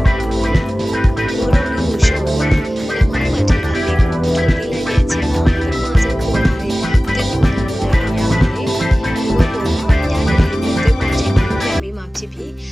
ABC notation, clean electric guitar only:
X:1
M:4/4
L:1/16
Q:"Swing 16ths" 1/4=122
K:Am
V:1 name="Clean electric guitar"
[CGB] z2 [CGB]2 z2 [CGB] z [CGB] z2 [CGB]2 z2 | [DGc] z2 [DGA]2 z2 [DGc] z [DGc] z2 [DGd]2 [EGd]2- | [EGd] z2 [EGe]2 z2 [EGA] z [EGd] a2 [EGdg]2 e2 | [CGB] z2 [CGc]2 z2 [CGB] z [CGB] z2 [CGd]2 z2 |
[CGB] z2 [CGB]2 z2 [CGc] z [CGA] z2 [CGd]2 z2 | [DGc] z2 [DGB]2 z2 [DGc] z [DGc] z2 [DGB]2 [EGd]2 |]